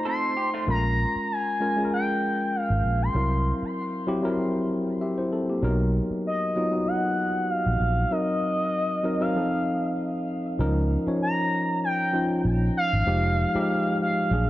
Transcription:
Already playing: tine electric piano A3 D#4 F4 C5
0.05 clean electric guitar C4 A4, analog synth lead C6
0.37 clean electric guitar G4
0.54 clean electric guitar A3 F4
0.67 fingered electric bass A#1, tine electric piano G#3 C#4 F4 A#4, analog synth lead A#5
1.16 muted fingered electric bass stroke
1.32 analog synth lead G#5
1.60 tine electric piano G#3 C#4 F4 A#4
1.77 tine electric piano G#3 C#4 F4 G#4
1.85 tine electric piano A#4
1.94 analog synth lead G5
2.56 analog synth lead F5
2.70 fingered electric bass G#1
2.84 fingered electric bass A#1
3.02 analog synth lead C6
3.14 fingered electric bass C2, tine electric piano F#3 C4 E4 A#4
3.63 muted fingered electric bass stroke
4.07 tine electric piano F#3 C4 E4 G4
4.23 tine electric piano F#3 C4 E4 A#4
5.01 tine electric piano G4 E5
5.18 tine electric piano E4 C5
5.33 tine electric piano C4 A4
5.50 tine electric piano A#3 G4
5.63 fingered electric bass B1, tine electric piano F#3 B3 D#4 A#4
6.10 muted fingered electric bass stroke
6.27 analog synth lead D#5
6.56 tine electric piano F#3 B3 D#4 F4
6.72 tine electric piano F#3 B3 D#4 F#4
6.88 analog synth lead F#5
7.50 analog synth lead F5
7.66 fingered electric bass A#1
7.80 fingered electric bass A#1
8.11 tine electric piano F#3 C4 D#4 A#4, analog synth lead D#5
9.03 tine electric piano F#3 C4 D#4 A#4
9.20 tine electric piano F#3 C4 D#4 A#4, analog synth lead F5
9.36 tine electric piano F3 C4 D#4 A4
10.59 fingered electric bass C#2, tine electric piano F3 C#4 D#4 A#4
11.07 tine electric piano F3 C#4 D#4 C#5, muted fingered electric bass stroke
11.22 analog synth lead A#5
11.84 analog synth lead G5
12.13 tine electric piano F3 C#4 D#4 F4
12.45 fingered electric bass A#1
12.77 analog synth lead F5
12.93 fingered electric bass G#1
13.06 fingered electric bass F1, tine electric piano F3 G#3 D#4 G4
13.54 tine electric piano F3 G#3 D#4 G4, muted fingered electric bass stroke
14.02 analog synth lead F5
14.31 fingered electric bass A#1, tine electric piano F#3 A#3 D4 G#4

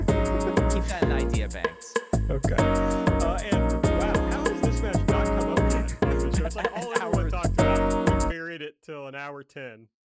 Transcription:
0.08 log drum bass G#1, grand piano F#3 G#3 C#4 D#4, kick, shaker
0.25 shaker
0.41 shaker
0.57 log drum bass A#1, grand piano F#3 G#3 C#4 D#4, kick, cross-stick, shaker
0.70 shaker
0.88 shaker
1.02 log drum bass A#1, grand piano G#3 A#3 C#4 F4, kick, cross-stick
1.19 shaker
1.34 kick, shaker
1.51 shaker
1.64 cross-stick
1.81 shaker
1.95 cross-stick, shaker
2.13 log drum bass G#1, shaker
2.43 log drum bass F1, shaker
2.58 log drum bass F#1, grand piano F#3 A#3 C#4 D#4, cross-stick, shaker
2.75 shaker
2.90 shaker
3.07 log drum bass F#1, grand piano F#3 A#3 C#4 D#4, kick, cross-stick, shaker
3.20 shaker
3.38 shaker
3.52 log drum bass A#1, grand piano F#3 A#3 C#4 D#4, kick, shaker
3.69 shaker
3.83 log drum bass F1, grand piano F3 G#3 C#4 D#4, kick, shaker
4.01 shaker
4.15 log drum bass G#1, kick, cross-stick, shaker
4.32 shaker
4.45 cross-stick, shaker
4.63 log drum bass A#1, shaker
4.76 shaker
4.93 log drum bass F#1, shaker
5.08 log drum bass G#1, grand piano F#3 G#3 C#4 D#4, kick, shaker
5.25 shaker
5.40 shaker
5.57 log drum bass A#1, grand piano F#3 G#3 C#4 D#4, kick, cross-stick, shaker
5.70 shaker
5.88 shaker
6.02 log drum bass A#1, grand piano G#3 A#3 C#4 F4, kick, cross-stick
6.20 shaker
6.34 kick, shaker
6.51 shaker
6.65 cross-stick
6.81 shaker
6.95 cross-stick, shaker
7.13 log drum bass G#1, shaker
7.43 log drum bass F1, shaker
7.58 log drum bass F#1, grand piano F#3 A#3 C#4 D#4, shaker
7.75 shaker
7.91 shaker
8.07 log drum bass F#1, grand piano F#3 A#3 C#4 D#4, kick, cross-stick, shaker
8.20 shaker

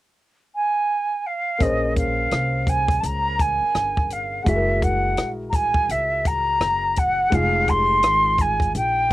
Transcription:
0.55 flute G#5
1.26 flute F5
1.58 upright bass A#1, grand piano A#3 C#4 G#4, flute D#5, kick, closed hi-hat
1.63 grand piano C5
1.96 flute F5, kick, closed hi-hat
2.31 upright bass C2, cross-stick, closed hi-hat
2.67 flute G#5, kick, closed hi-hat
2.88 kick, closed hi-hat
3.00 upright bass C#2, flute A5, closed hi-hat
3.05 flute A#5
3.39 flute G#5, kick, closed hi-hat
3.62 muted upright bass stroke
3.75 upright bass G1, cross-stick, closed hi-hat
3.97 kick
4.10 flute F5, closed hi-hat
4.42 grand piano G#3 E4, flute F#5
4.46 upright bass F#1, grand piano F#4 G#4, flute E5, kick, closed hi-hat
4.56 grand piano A#4
4.82 flute F#5, kick, closed hi-hat
5.17 upright bass A#1, cross-stick, closed hi-hat
5.49 flute A#5, kick
5.53 flute G#5, closed hi-hat
5.74 kick
5.89 upright bass C#2, flute E5, closed hi-hat
6.25 flute A#5, kick, closed hi-hat
6.61 upright bass F#1, cross-stick, closed hi-hat
6.96 flute F#5, kick, closed hi-hat
7.30 upright bass F1, grand piano G#3 D#4 F4, flute F5, kick, closed hi-hat
7.35 grand piano G#4
7.68 flute C6, kick, closed hi-hat
8.03 upright bass G#1, cross-stick, closed hi-hat
8.38 flute G#5, kick, closed hi-hat
8.60 kick, closed hi-hat
8.75 upright bass A#1, flute G5, closed hi-hat

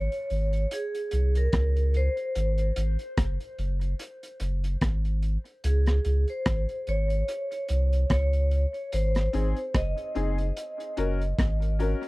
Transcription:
Already playing: vibraphone C#5
0.12 closed hi-hat
0.30 sub bass G#1, closed hi-hat
0.53 closed hi-hat
0.71 vibraphone G#4, closed hi-hat
0.95 closed hi-hat
1.11 sub bass C2, closed hi-hat
1.35 vibraphone A#4, closed hi-hat
1.53 sub bass C#2, kick, cross-stick, closed hi-hat
1.76 closed hi-hat
1.94 vibraphone C5, closed hi-hat
2.17 closed hi-hat
2.35 sub bass G#1, closed hi-hat
2.58 closed hi-hat
2.76 sub bass G#1, closed hi-hat
2.99 closed hi-hat
3.17 sub bass F#1, kick, cross-stick, closed hi-hat
3.40 closed hi-hat
3.59 sub bass F#1, closed hi-hat
3.81 closed hi-hat
3.99 closed hi-hat
4.23 closed hi-hat
4.40 sub bass F#1, closed hi-hat
4.64 closed hi-hat
4.81 sub bass G#1, kick, cross-stick, closed hi-hat
5.05 closed hi-hat
5.23 closed hi-hat
5.45 closed hi-hat
5.64 sub bass C#2, vibraphone G#4, closed hi-hat
5.86 cross-stick, closed hi-hat
6.05 sub bass C#2, closed hi-hat
6.28 vibraphone C5, closed hi-hat
6.46 sub bass G#1, kick, cross-stick, closed hi-hat
6.69 closed hi-hat
6.87 sub bass G#1, vibraphone C#5, closed hi-hat
7.10 closed hi-hat
7.28 closed hi-hat
7.52 closed hi-hat
7.68 sub bass C2, closed hi-hat
7.93 closed hi-hat
8.10 sub bass C#2, vibraphone C#5, kick, cross-stick, closed hi-hat
8.33 closed hi-hat
8.51 closed hi-hat
8.74 closed hi-hat
8.92 sub bass G#1, vibraphone C5, closed hi-hat
9.15 cross-stick, closed hi-hat
9.33 sub bass G#1, upright piano C4 D#4 G#4, closed hi-hat
9.56 closed hi-hat
9.74 sub bass F#1, vibraphone D#5, kick, cross-stick, closed hi-hat
9.97 closed hi-hat
10.15 sub bass F#1, upright piano C4 D#4 G#4, closed hi-hat
10.38 upright piano D#4 G#4, closed hi-hat
10.57 closed hi-hat
10.80 closed hi-hat
10.97 sub bass F#1, upright piano C#4 F#4 A#4, closed hi-hat
11.21 closed hi-hat
11.38 sub bass G#1, kick, cross-stick, closed hi-hat
11.62 closed hi-hat
11.79 upright piano C#4 F#4 A#4, closed hi-hat
12.03 closed hi-hat

